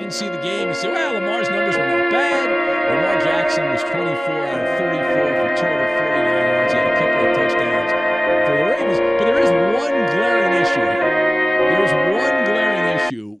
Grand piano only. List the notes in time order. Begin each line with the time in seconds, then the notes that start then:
0.00 A#1
0.57 C#4 F4 A#4
1.74 C#4 F4 A#4
2.31 F2
2.87 C#4 F4 A#4
3.97 C#4 F4 A#4
4.53 A1
5.08 D#4 F4 C5
6.14 D#4 F4 C5
6.67 A1
7.20 D#4 F4 C5
8.26 D#4 F4 C5
8.81 A#1
9.37 C#4 F4 C#5
10.45 C#4 F4 C#5
11.00 D#2
11.58 D#4 F#4 C5
12.16 F2
12.79 D#4 F4 A4